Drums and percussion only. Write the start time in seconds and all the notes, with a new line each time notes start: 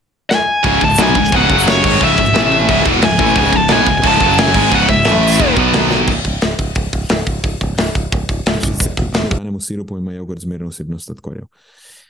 0.31 snare
0.64 kick, crash
0.81 kick, crash
0.98 snare, crash
1.15 kick, crash
1.32 kick, crash
1.49 kick, crash
1.67 snare, crash
1.84 kick, crash
2.00 kick, crash
2.18 kick, crash
2.35 snare, crash
2.52 crash
2.69 kick, crash
2.86 kick, crash
3.02 snare, crash
3.19 kick, crash
3.36 kick, crash
3.53 kick, crash
3.68 snare, crash
3.86 kick, crash
4.04 kick, crash
4.20 kick, crash
4.38 snare, crash
4.54 kick, crash
4.72 kick, crash
4.89 kick, crash
5.04 snare, crash
5.23 crash
5.40 kick, crash
5.57 kick, crash
5.73 snare, crash
5.91 snare
6.08 kick, crash
6.25 kick, open hi-hat
6.41 snare, open hi-hat
6.59 kick, open hi-hat
6.75 kick, open hi-hat
6.93 kick, open hi-hat
7.09 snare, open hi-hat
7.27 kick, open hi-hat
7.44 kick, open hi-hat
7.61 kick, open hi-hat
7.78 snare, open hi-hat
7.95 kick, open hi-hat
8.12 kick, open hi-hat
8.29 kick, open hi-hat
8.46 snare, open hi-hat
8.63 kick, open hi-hat
8.80 kick, open hi-hat
8.97 kick, open hi-hat
9.14 snare, open hi-hat
9.31 kick, open hi-hat